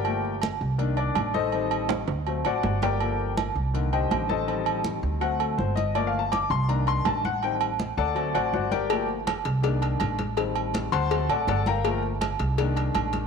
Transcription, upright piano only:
X:1
M:4/4
L:1/8
Q:1/4=163
K:Gm
V:1 name="Upright piano"
[GBdg]2 z3 [Dd]2 [EAce]- | [EAce]2 z3 [^Fcd^f]2 [GBdg]- | [GBdg]2 z3 [Gceg]2 [Acea]- | [Acea]2 z2 ^f A c e |
(3d f a d' c' b c' a ^f | g z2 [Ad^fa]2 [^Fcdf] [Fcdf] [GBdg]- | [GBdg] z6 z | z3 [c^fac']2 [Adfa] [Adfa] [B=fgb]- |
[Bfgb] z6 z |]
V:2 name="Upright piano"
[F,A,B,] z3 [E,B,D]4 | [E,G,C]3 z [^F,A,C] z3 | [F,B,A]3 z [D,E,B,]4 | [E,G,C]4 [^F,A,C]3 z |
[F,A,B,] z3 [E,B,D]3 z | [E,G,C] z3 [^F,A,C]3 z | [F,A,B,] z3 [E,B,D]3 z | [E,G,C]4 [^F,A,C] z3 |
[F,A,B,] z3 [E,B,D]4 |]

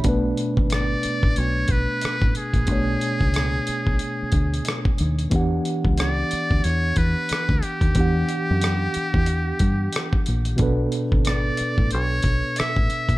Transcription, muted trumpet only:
X:1
M:4/4
L:1/8
Q:"Swing 16ths" 1/4=91
K:Edor
V:1 name="Muted trumpet"
z2 d2 c B2 ^G- | ^G6- G z | z2 d2 c B2 G- | G6- G z |
z2 d2 c2 e2 |]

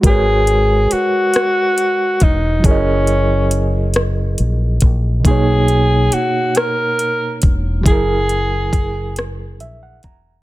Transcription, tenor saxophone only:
X:1
M:6/8
L:1/8
Q:3/8=46
K:G#m
V:1 name="Tenor saxophone"
G2 F3 D | C3 z3 | G2 F A2 z | G4 z2 |]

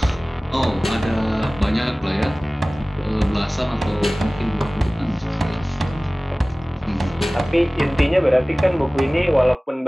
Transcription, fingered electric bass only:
X:1
M:4/4
L:1/8
Q:1/4=75
K:F#phr
V:1 name="Fingered electric bass" clef=bass
E,,, E,,,3 D,, D,, D,, G,,,- | G,,, G,,,3 A,,, A,,, F,,,2 | E,,, E,,,3 D,, D,, D,, G,,, |]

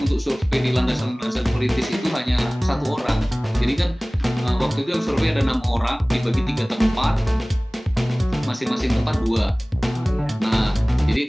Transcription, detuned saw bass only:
X:1
M:4/4
L:1/16
Q:"Swing 16ths" 1/4=129
K:Bm
V:1 name="Detuned saw bass" clef=bass
z8 z3 B,,, B,,, z B,,, z | z3 B,,, z6 F,,, F,,, z2 A,,, z | z8 z3 B,,, B,,, z B,,, z | z3 B,,, z6 F,,, F,,, F,,, z B,,, z |
z8 z3 B,,, B,,, z B,,, z | z3 B,,, z6 F,,,2 B,,,2 D,, B,,, |]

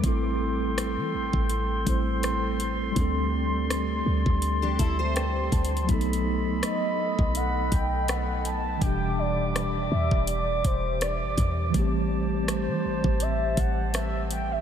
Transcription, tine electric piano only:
X:1
M:4/4
L:1/8
Q:"Swing 16ths" 1/4=82
K:Ador
V:1 name="Tine electric piano"
z8 | z6 g a | z8 | z8 |
z8 |]
V:2 name="Tine electric piano"
[G,A,CEA]4- [G,A,CEA] [G,A,CEc]3 | [G,A,CDA]8 | [F,A,B,^DA]8 | [B,,E,G,DG]8 |
[E,G,A,B,CG]8 |]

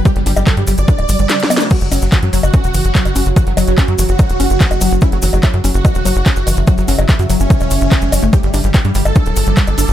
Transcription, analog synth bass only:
X:1
M:4/4
L:1/16
Q:1/4=145
K:Glyd
V:1 name="Analog synth bass" clef=bass
z G,,, G,,, G,,, z G,, G,,, G,,, z D,,, G,,, G,,, z4 | z F,,, F,,, F,,, z F,, F,,, F,,, z E,,, F,,, F,,, z F,,, F,,, F,,, | z F,,, F,,, F,,, z F,, F,,, F,,, z E,,, F,,, F,,, z F,,, F,,, F,,, | z F,,, F,,, F,,, z F,, F,,, F,,, z E,,, F,,, F,,, z F,,, F,,, F,,, |
z F,,, F,,, F,,, z F,, F,,, F,,, z E,,, F,,, F,,, z F,,, F,,, F,,, | z G,,, G,,, G,,, z G,, G,,, G,,, z D,,, G,,, G,,, z G,,, G,,, G,,, |]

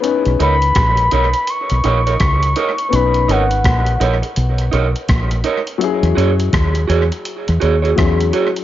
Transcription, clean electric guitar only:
X:1
M:4/4
L:1/16
Q:"Swing 16ths" 1/4=83
K:B
V:1 name="Clean electric guitar"
z2 [DAc] z3 [DAc] z3 [DAc] [DAc] z2 [DAc] z | z2 [DAc] z3 [DAc] z3 [DAc] z3 [DAc] z | z2 [FGc] z3 [FGc] z3 [FGc] [FGc] z2 [FGc] z |]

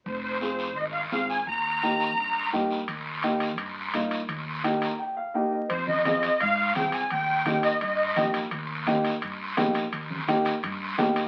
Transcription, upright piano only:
X:1
M:4/4
L:1/8
Q:1/4=170
K:Ebmix
V:1 name="Upright piano"
z2 [CFA] z3 [CFA] z | z2 [B,EG] z3 [B,EG] z | z2 [B,EG] z3 [B,EF] z | z2 [B,EG] b g f [B,EGe] e |
z2 [CFA] z3 [CFA] z | z2 [B,EG] z3 [B,EG] z | z2 [B,EG] z3 [B,EG] z | z2 [B,EG] z3 [B,EG] z |]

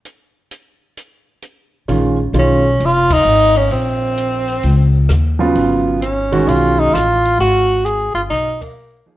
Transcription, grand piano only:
X:1
M:4/4
L:1/8
Q:"Swing" 1/4=131
K:Bbphr
V:1 name="Grand piano"
z8 | [E,A,DF] z [E,A,DF] z4 z | z6 z [D,G,CF]- | [D,G,CF]2 z [E,A,DG]3 z2 |
z6 z [F,B,EA] |]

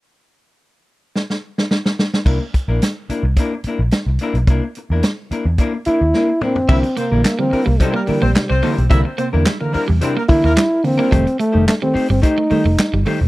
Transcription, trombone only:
X:1
M:4/4
L:1/16
Q:1/4=108
K:Cmix
V:1 name="Trombone"
z16 | z16 | z8 z2 E4 C2- | C2 B,2 B, C2 B, G,6 z2 |
z8 z2 E4 C2- | C2 A,2 A, C2 C _E6 z2 |]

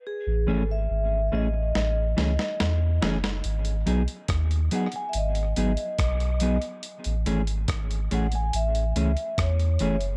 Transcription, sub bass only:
X:1
M:4/4
L:1/16
Q:1/4=71
K:Alyd
V:1 name="Sub bass" clef=bass
z A,,, G,,,2 G,,,2 A,,,2 A,,,2 C,, z E,,2 F,,,2 | G,,,2 B,,, z D,,2 z2 G,,,2 G,,, z B,,,3 z | z A,,, G,,,2 G,,,2 A,,,2 A,,,2 C,, z E,,2 F,,,2 |]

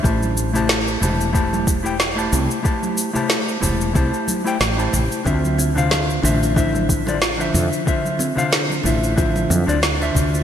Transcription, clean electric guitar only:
X:1
M:4/4
L:1/16
Q:"Swing 16ths" 1/4=92
K:Dm
V:1 name="Clean electric guitar"
[A,EGca]3 [A,EGca]3 [A,EGca]2 [A,EGca]3 [A,EGcg] z [A,EGca]3 | [A,EGca]3 [A,EGca]3 [A,EGca]2 [A,EGca]3 [A,EGcg] z [A,EGca]3 | [D,DFce]3 [D,DFcf]3 [D,DFce]2 [D,F,Dce]3 [D,DFcd] z [D,F,Dce]3 | [D,DFce]3 [D,DFcf]3 [D,DFce]2 [D,F,Dce]3 [D,DFcd] z [D,DFce]3 |]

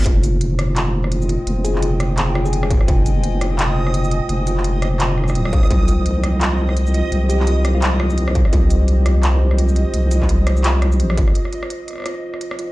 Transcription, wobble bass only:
X:1
M:4/4
L:1/8
Q:"Swing 16ths" 1/4=170
K:Fm
V:1 name="Wobble bass" clef=bass
F,,,6- F,,, z | F,,,6- F,,, z | F,,,6- F,,, z | F,,,6 E,,, C,, |
C,,6- C,, z | C,,6- C,, z | C,,6- C,, z | C,,6 B,,, G,,, |
z8 |]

